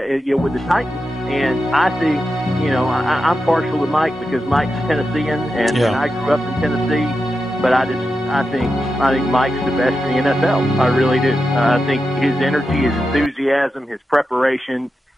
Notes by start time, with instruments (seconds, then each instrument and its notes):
0.37 grand piano B1, harp B2, cello section B2, viola section F#3 D#4, violin section F#4 F#5
0.63 harp B3
0.89 harp F#4
1.16 harp D#5
1.42 grand piano F#3 D#4 F#4, harp F#4
1.67 harp D#5
1.93 harp F#4
2.20 harp F#3
2.46 grand piano F#2, harp B2
2.71 harp B3
2.96 harp F#4
3.22 harp D#5
3.48 grand piano F#3 D#4 F#4, harp F#4
3.73 harp D#5
3.99 harp F#4
4.26 harp F#3
4.49 grand piano A#1, cello section A#2, harp A#2, viola section F#3 F#4, violin section F#4 F#5
4.77 harp A#3
5.28 harp C#5
5.54 grand piano F#3 C#4 F#4
5.80 harp C#5
6.31 harp F#3
6.56 grand piano A#1, harp A#2
6.82 harp A#3
7.33 harp C#5
7.59 grand piano F#3 C#4 F#4
7.83 harp C#5
8.33 harp F#3
8.58 grand piano C#2, cello section C#3, harp C#3, viola section F#3 F#4, violin section G#4 F#5
8.85 harp C#4
9.10 harp G#4
9.36 harp C#5
9.61 grand piano F#3 C#4 F#4
9.87 harp C#5
10.37 harp F#3
10.62 grand piano G#2, harp C#3
10.89 harp C#4
11.40 harp C#5
11.66 grand piano F#3 C#4 F#4
11.92 harp C#5
12.43 harp F#3
12.68 grand piano D#2, cello section D#3, harp D#3, viola section F#3 D#4, violin section F4 F5
12.94 harp D#4
13.19 harp F4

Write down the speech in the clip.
you know with the Titans. And I think you know I, I'm partial to Mike because Mike's a Tennessean, and, Yeah. and I grew up in Tennessee. But I just I think I think Mike's the best in the NFL. I really do. Uh, I think his energy, his enthusiasm, his preparation.